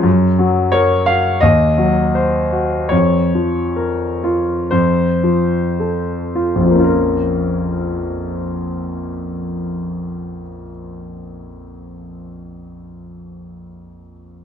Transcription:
0.03 F#2
0.39 F#3
0.72 A#4 C#5
1.06 F#4 F5
1.41 D#2 D#5
1.78 F#3
2.15 C5
2.53 F#4
2.89 F2 C#5
3.35 F3
3.76 A#4
4.24 F4
4.71 F2 C5
5.23 F3
5.80 A4
6.35 F4
6.55 A#1
6.61 F2
6.66 F3
6.70 A#3
6.75 C#4
6.80 F4
6.84 A#4

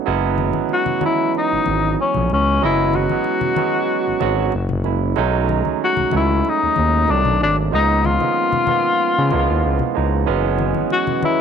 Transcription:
0.06 F#1 F#3 G#3 B3 C#4 E4
0.38 muted conga, high conga
0.53 G#1, high conga
0.69 muted conga
0.73 F#4
0.86 high conga, low conga
1.01 E3 F#3 G#3 B3 C#4, muted conga, high conga
1.05 E4
1.35 D#4, muted conga
1.53 G#1
1.66 G#1, high conga
2.01 C#4
2.14 A#1, low conga
2.30 C#2 C#4, muted conga
2.62 F#1 F#3 G#3 B3 C#4 E4 D#5
2.93 F#4, muted conga, high conga
3.10 G#1 F#3 G#3 B3 C#4 E4, high conga
3.24 muted conga
3.41 high conga, low conga
3.56 F#3 G#3 B3 C#4 F#4, muted conga, high conga
4.08 G#1
4.20 G#1 F#3 G#3 B3 C#4 F#4, muted conga, high conga
4.52 F#1, muted conga
4.69 F#1, low conga
4.84 F#1 F#3 G#3 A#3 C#4 E4, muted conga
5.16 B1 F#3 G#3 A3 C#4 D#4, muted conga
5.49 muted conga, high conga
5.65 C#2, high conga
5.84 F#4
5.97 C#2, high conga, low conga
6.11 C#2 F#3 G#3 A3 C#4 F#4, muted conga, high conga
6.16 E4
6.45 muted conga
6.49 D#4
6.63 D#2
6.76 D#2, muted conga, high conga
7.08 C2 D#3 F#3 A3 C4 D4, muted conga
7.25 B1, low conga
7.41 G#1 D4
7.71 C#2 F3 G#3 A#3 B3 D#4
8.04 F4, muted conga, high conga
8.20 C#3 F3 G#3 A#3 B3 C#4, high conga
8.52 high conga, low conga
8.67 F3 G#3 A#3 B3 F4, high conga, low conga
9.18 C#3
9.31 C#2 F3 G#3 A#3 B3 E4, high conga
9.39 F4
9.50 D#2
9.66 C#2
9.79 low conga
9.94 C#2 F3 G#3 A#3 B3 D#4
10.26 F#1 E3 F#3 G#3 B3 C#4 F#4
10.59 muted conga, high conga
10.75 G#1, high conga
10.90 F#4, muted conga
11.07 high conga, low conga
11.22 E3 F#3 G#3 B3 E4 F#4, muted conga, high conga

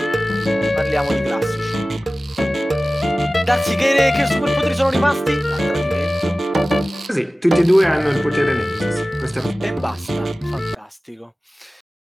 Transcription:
Already playing: D4 F4 A4
0.00 A4
0.14 A1, cowbell, long guiro
0.30 high conga
0.45 C#4 E4 A4 C#5, high conga, short guiro
0.61 A1 C#5, short guiro
0.77 C#2, cowbell, long guiro
1.09 C#2 C#4 E4 A4 C#5, high conga, low timbale, short guiro
1.25 C#4 E4 A4, short guiro
1.42 A1 A4, cowbell, long guiro
1.59 A4
1.73 C#4 E4 A4, high conga, short guiro
1.90 A1, short guiro
2.06 C#2, cowbell, long guiro
2.38 C#2 C#4 E4 A4 C#5, high conga, low conga, low timbale, short guiro
2.54 C#4 E4 A4, short guiro
2.70 D2 D5, cowbell, long guiro
3.02 D4 F4 A4 F5, high conga, short guiro
3.18 D2 F5, short guiro
3.34 F2 E5, cowbell, long guiro
3.50 D5
3.66 F2 D4 F4 A4, high conga, short guiro
3.82 D4 F4 A4, short guiro
3.98 D2 F5, cowbell, long guiro
4.14 high conga, low conga
4.30 D4 F4 A4 E5, high conga, short guiro
4.46 D2 D5, short guiro
4.63 F2, cowbell, long guiro
4.94 F2 D4 F4 G4 A4, high conga, low conga, low timbale, short guiro
5.10 D4 F4 A4, short guiro
5.26 D2 A4, cowbell, long guiro
5.43 A#4
5.59 D4 F4 A4 C#5, high conga, short guiro
5.75 D2 D5, short guiro
5.91 F2, cowbell, long guiro
6.22 F2 D4 F4 A4, high conga, short guiro
6.38 D4 F4 A4, short guiro
6.55 D2 D4 F4 A4 D5, high conga, high timbale, long guiro
6.71 D2 D4 F4 A4 D5, high conga, high timbale, long guiro
7.51 D2 D4 F4 A4 D5, high conga, high timbale, long guiro
7.83 D2 F4, high conga, long guiro
7.99 A1 A4
8.15 D4 F4 A4, high conga, short guiro
8.31 D4 F4 A4, short guiro
8.48 F2, high conga, low conga, long guiro
8.79 A1 D4 F4 A4 B4, high conga, short guiro
8.96 A4, short guiro
9.12 D2, high conga, long guiro
9.29 A1
9.44 D4 F4 A4, high conga, short guiro
9.60 D4 F4 A4, short guiro
9.77 F2, high conga, low conga, long guiro
10.08 A1 D4 F4 A4, high conga, low conga, short guiro
10.25 short guiro
10.41 D2 F4, high conga, long guiro
10.57 A1 A4

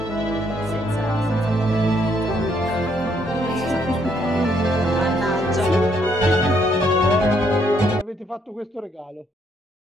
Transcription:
Already playing: G#2 A3 D4 A4 E5
0.01 E4
0.06 B4
0.10 G#1 G#2 G#3 E4 B4 D5 E5
0.30 D5
0.50 B3 G#4 E5 G#5
0.69 A2 G#3 E4 E5
0.76 C4
0.80 A4
0.85 C5
0.89 A1 A2 F3 A3 D4 C5 D5 E5 A5
1.09 C4
1.28 E3 B3 C4 C5 D5 E5
1.49 A3
1.68 A3 E4 E5
2.09 C5
2.28 F2 B3 G4 G5
2.34 C4
2.39 A4
2.43 A3 D5
2.47 F1 F2 A3 F4 D5 F5
2.68 C5
2.86 F3 G3 C4 C5 D5 F5
3.07 E2 F3
3.12 A#3
3.17 G4
3.21 C5
3.26 E1 E2 E3 A#3 C4 C5 G5 A#5
3.46 A3
3.65 G3 E4 E5 G5
3.85 F2 E3 C4 C5
3.91 A3
3.96 A4
4.00 E5
4.05 F1 F2 D3 G3 B3 B4 E5 F5 A5
4.25 D5
4.44 C3 F3 A3 A4 D5
4.64 C5
4.83 E3 C4 A4 C5
5.03 F3
5.23 B3 G4 A4 C5 G5
5.45 F#2
5.49 C#4
5.54 A4
5.58 C#5 D#5
5.62 F#1 F#2 A3 F#4 C#5 F#5 A5
5.72 F#2 C#5 D#5 A5
5.82 F#1 F#2 C#5 D#5 F#5
5.92 F#2 C#5 D#5 A5
6.01 B3 A4 D#5 F#5 F#6
6.21 F#1 F#2 A3 C#5 D#5 A5
6.31 F#2 C#5 D#5 A5
6.41 F#1 F#2 F#4 C#5 D#5 F#5 A5 D#6
6.61 F#1 F#2 C#5 F#5
6.71 F#2 C#5 D#5 A5
6.81 F#1 F#2 F#4 C#5 D#5 F#5 A5 C#6
6.90 F#2 C#5 F#5
7.00 F#1 F#2 G#2 C#5 D#5 A5
7.08 F#2 C4 C#5 D#5 A5
7.12 F#4
7.16 G#3 C4 D#5 F#5
7.21 G#1 G#2 G#4 C5 G#5
7.30 G#2 C5 F#5 G#5
7.40 G#1 G#2 C5 D#5 F#5
7.50 G#2 C5 F#5 G#5
7.59 F#3 D#5
7.80 G#1 G#2 A3 F#4 C5 F#5 G#5
7.90 G#2 C5 F#5 G#5

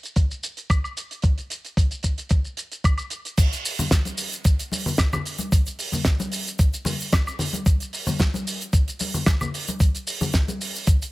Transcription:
0.03 closed hi-hat, shaker
0.16 kick, closed hi-hat, shaker
0.31 shaker
0.43 closed hi-hat, shaker
0.57 closed hi-hat, shaker
0.70 kick, closed hi-hat, high woodblock, shaker
0.84 high woodblock, shaker
0.97 closed hi-hat, shaker
1.11 closed hi-hat, shaker
1.22 kick, closed hi-hat, shaker
1.38 closed hi-hat, shaker
1.50 closed hi-hat, shaker
1.65 closed hi-hat, shaker
1.77 kick, closed hi-hat, shaker
1.91 closed hi-hat, shaker
2.03 kick, closed hi-hat, shaker
2.18 closed hi-hat, shaker
2.29 kick, closed hi-hat, shaker
2.45 shaker
2.57 closed hi-hat, shaker
2.72 closed hi-hat, shaker
2.84 kick, closed hi-hat, high woodblock, shaker
2.98 closed hi-hat, high woodblock, shaker
3.10 closed hi-hat, shaker
3.25 closed hi-hat, shaker
3.38 kick, closed hi-hat, crash, shaker
3.53 closed hi-hat, shaker
3.65 open hi-hat, shaker
3.79 high conga, low conga, shaker
3.91 kick, snare, closed hi-hat, shaker
4.05 closed hi-hat, high conga, shaker
4.17 open hi-hat, shaker
4.32 closed hi-hat, shaker
4.44 kick, closed hi-hat, shaker
4.46 shaker
4.59 closed hi-hat, shaker
4.72 open hi-hat, high conga, shaker
4.86 low conga, shaker
4.97 kick, snare, closed hi-hat, high woodblock, shaker
4.99 shaker
5.13 low conga, high woodblock, shaker
5.25 open hi-hat, shaker
5.38 closed hi-hat, high conga, shaker
5.40 shaker
5.52 kick, closed hi-hat, shaker
5.66 closed hi-hat, shaker
5.68 shaker
5.79 open hi-hat, shaker
5.92 high conga, low conga, shaker
5.94 shaker
6.05 kick, snare, closed hi-hat, shaker
6.07 shaker
6.19 closed hi-hat, high conga, shaker
6.21 shaker
6.32 open hi-hat, shaker
6.47 closed hi-hat, shaker
6.59 kick, closed hi-hat, shaker
6.60 shaker
6.73 closed hi-hat, shaker
6.85 open hi-hat, high conga, low conga, shaker
7.00 shaker
7.12 kick, snare, closed hi-hat, high woodblock, shaker
7.27 high woodblock, shaker
7.39 open hi-hat, low conga, shaker
7.53 closed hi-hat, high conga, shaker
7.55 shaker
7.66 kick, closed hi-hat, shaker
7.67 shaker
7.80 closed hi-hat, shaker
7.82 shaker
7.93 open hi-hat, shaker
8.07 high conga, low conga, shaker
8.19 kick, snare, closed hi-hat, shaker
8.21 shaker
8.34 closed hi-hat, high conga, shaker
8.47 open hi-hat, shaker
8.61 closed hi-hat, shaker
8.73 kick, closed hi-hat, shaker
8.74 shaker
8.88 closed hi-hat, shaker
8.99 open hi-hat, high conga, shaker
9.14 low conga, shaker
9.26 kick, snare, closed hi-hat, high woodblock, shaker
9.41 low conga, high woodblock, shaker
9.54 open hi-hat, shaker
9.68 closed hi-hat, high conga, shaker
9.80 kick, closed hi-hat, shaker
9.81 shaker
9.95 closed hi-hat, shaker
10.07 open hi-hat, shaker
10.21 high conga, low conga, shaker
10.23 shaker
10.33 kick, snare, closed hi-hat, shaker
10.35 shaker
10.48 closed hi-hat, high conga, shaker
10.61 open hi-hat, shaker
10.75 open hi-hat, shaker
10.87 kick, closed hi-hat, shaker
10.88 shaker
11.02 closed hi-hat, shaker

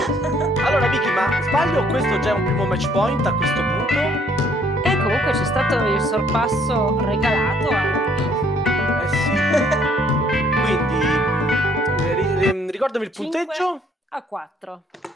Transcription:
0.07 G1 D4 B4, muted conga
0.21 G1
0.32 D4 A4, muted conga
0.56 D4 B4, high conga
0.69 G1 G4
0.80 D4 B4, high conga
0.94 A4
1.04 B3 F#4 B4, muted conga
1.08 D5
1.19 A3
1.27 G1 B3 B4
1.31 A4 F#5
1.42 B4
1.48 E5
1.52 D4, high conga
1.57 F#4 D5
1.65 A1 B4
1.76 G4, muted conga
1.89 E4
1.99 D2 D4 A4, muted conga
2.04 F#4 C5
2.12 B4
2.22 D4, muted conga, low conga
2.36 A1 F#4
2.46 B4, high conga
2.71 D2, high conga
2.84 D5
2.94 D2 B3, muted conga, low conga
3.08 B4, muted nylon-string guitar stroke
3.19 A1 B3 C5, high conga
3.42 D4 F#4 D5, high conga
3.56 D2 D4 C5
3.67 A1, muted conga
3.80 E4 B4
3.89 G1 D4 B4 F#5, muted conga
4.04 G4
4.15 D4
4.27 G1 B4
4.38 muted conga, high conga
4.52 A4
4.62 G1 G4
4.77 B4
4.85 F#1 B3 F#4 G4 E5, muted conga, high conga
5.00 A3 D5
5.09 F#4 D5, muted conga
5.21 G1 B4
5.34 D4, high conga
5.46 D5, muted nylon-string guitar stroke
5.56 A1 C5
5.61 F#4
5.69 E4
5.79 D2 D4 C5, muted conga
5.94 A4
6.04 D4
6.17 D2 C5
6.28 muted conga, high conga
6.43 A4
6.52 D2 C5, low conga
6.75 C2 B3 A4, muted conga
6.88 A3
6.99 B3 B4, muted conga
7.12 D2 A4
7.22 C4 A4 E5, high conga, low conga
7.37 C4
7.46 G#1 B4
7.61 D4 A4
7.70 G1 D4 F#4 D5, muted conga
7.84 G4
7.94 D4 A4
8.07 G1 B4
8.18 muted conga, high conga
8.32 A4
8.42 G1 G4
8.56 G4
8.66 F#1 B3 F#4 B4 F#5, muted conga, high conga
8.78 A3 D5
8.88 B3, muted conga
9.03 G1 B4
9.12 D4 G4 E5, high conga
9.26 D4 D5
9.36 G2 F#4 D5
9.50 E4
9.60 D2 D4 C5, muted conga
9.74 A4
9.82 D4 B4
9.98 D2 C5
10.09 muted conga, high conga
10.21 A4
10.29 D2 E4 C5, low conga
10.53 C2 F#4 A4 D5
10.57 B3, muted conga
10.68 A3
10.79 C2 B3 B4, muted conga
10.94 A4
11.01 B1 F#4 A4 D5, muted nylon-string guitar stroke, high conga, low conga
11.15 C4
11.27 A1 B4
11.40 D4 A4
11.49 G1 B3 B4 F#5, muted conga
11.64 G4
11.74 D4 A4
11.87 G1 B4
11.99 muted conga, high conga
12.12 A4
12.22 G1 G4
12.36 G4
12.43 F#1 B3 G4 E5, muted conga, high conga
12.47 F#4

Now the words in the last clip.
Allora, Miki, ma sbaglio o questo già è un primo match point a questo punto? E comunque c'è stato il sorpasso regalato alla DV. Eh sì. Quindi, mh, ri- ri- ricordami il punteggio A 4.